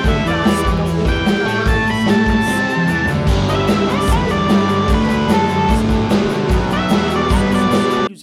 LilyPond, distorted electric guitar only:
\new Staff \with { instrumentName = "Distorted electric guitar" } { \clef bass \time 4/4 \key d \mixolydian \tempo 4 = 149 d8 e8 e4. e8 r8 a8~ | a2 c'4 e8 d8 | <g, d g>8 <g, d g>8 <g, d g>8 <g, d g>8 <g, d g>8 <g, d g>8 <g, d g>8 <g, d g>8 | <d a d'>8 <d a d'>8 <d a d'>8 <d a d'>8 <d a d'>8 <d a d'>8 <d a d'>8 <d a d'>8 |
<b, fis b>8 <b, fis b>8 <b, fis b>8 <b, fis b>8 <b, fis b>8 <b, fis b>8 <b, fis b>8 <b, fis b>8 | }